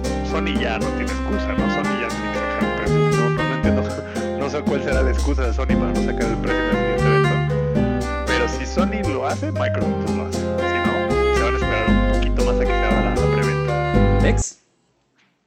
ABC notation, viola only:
X:1
M:4/4
L:1/8
Q:1/4=116
K:Cm
V:1 name="Viola"
z G, A, =B, C2 F D | E D F A G E z2 | z8 | z E F G F A, =B, D |
E z6 z | z F2 A G F2 z | z F2 A G F2 z |]